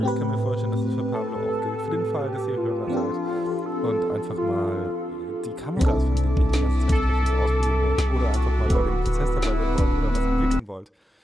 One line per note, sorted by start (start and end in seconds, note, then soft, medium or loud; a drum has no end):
0.00 2.86 A2 medium
0.00 2.87 A3 medium
0.00 2.88 C4 medium
0.05 2.89 G4 medium
0.05 2.90 B4 loud
1.14 2.23 A4 loud
2.21 2.51 G4 loud
2.51 2.59 G4 medium
2.57 3.67 F4 loud
2.87 5.75 F3 medium
2.87 5.76 C4 medium
2.92 5.77 D4 medium
2.92 5.78 G4 medium
2.97 5.79 A4 medium
3.66 4.37 A4 loud
4.38 5.42 F4 medium
5.77 8.64 C3 medium
5.77 8.65 C4 medium
5.81 6.35 C2 loud
5.81 10.60 C4 medium
5.81 8.66 D4 medium
5.81 5.89 D#4 medium
5.81 8.68 E5 medium
5.81 8.68 A5 medium
5.81 8.68 D6 loud
5.81 kick loud
5.81 closed hi-hat medium
5.86 8.69 A4 loud
5.90 8.70 E4 medium
6.17 closed hi-hat medium
6.37 6.87 C2 loud
6.37 kick medium
6.53 snare loud
6.53 closed hi-hat medium
6.89 7.94 C2 loud
6.89 8.01 A4 loud
6.89 kick loud
6.89 closed hi-hat medium
7.26 closed hi-hat medium
7.63 closed hi-hat medium
7.98 8.67 C2 loud
7.98 8.35 G4 loud
7.98 snare loud
7.98 closed hi-hat medium
8.34 9.39 F#4 loud
8.34 closed hi-hat medium
8.66 10.60 D3 medium
8.66 10.60 A3 medium
8.66 10.60 C4 medium
8.70 9.05 D1 loud
8.70 10.60 E4 medium
8.70 10.60 F#4 medium
8.70 10.60 F#5 medium
8.70 10.60 B5 medium
8.70 10.60 E6 medium
8.70 kick loud
8.70 closed hi-hat medium
8.75 10.60 B4 medium
9.06 9.76 D1 loud
9.06 closed hi-hat medium
9.42 9.82 E4 loud
9.42 snare loud
9.42 closed hi-hat medium
9.78 10.60 D1 loud
9.78 10.11 D4 medium
9.78 kick loud
9.78 closed hi-hat medium
10.10 10.18 B3 medium
10.15 10.60 C4 medium
10.15 closed hi-hat medium
10.51 closed hi-hat medium